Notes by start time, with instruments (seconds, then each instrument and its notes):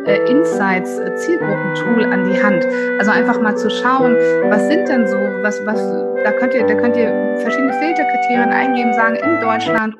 0.06 nylon-string guitar E3, clarinet A4
0.51 nylon-string guitar G3 B3, clarinet G4
0.97 clarinet A4
1.40 nylon-string guitar D#3, clarinet B4
1.50 clarinet C5
1.55 clarinet B4
1.84 nylon-string guitar F#3 B3
2.29 clarinet C5
2.72 clarinet B4
3.14 nylon-string guitar F#3 B3
3.36 clarinet G4
3.56 clarinet A4
3.99 nylon-string guitar E3, clarinet B4
4.42 nylon-string guitar G3 B3, clarinet D5
4.85 clarinet C5
5.28 clarinet B4
5.72 nylon-string guitar G3 B3
6.14 clarinet C5
6.58 nylon-string guitar G2, clarinet D5
7.03 nylon-string guitar G3 B3
7.47 clarinet E5
7.69 clarinet G5
7.90 clarinet F#5
8.34 nylon-string guitar G3 B3, clarinet G5
8.78 clarinet F#5
9.00 clarinet D5
9.22 nylon-string guitar A2, clarinet E5
9.44 clarinet F#5
9.65 nylon-string guitar E3 E4, clarinet E5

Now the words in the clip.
äh, Insights äh, Zielgruppentool an die Hand. Also einfach mal zu schauen, was sind denn so, was, was, da könnt ihr, da könnt ihr verschiedene Filterkriterien eingeben, sagen in Deutschland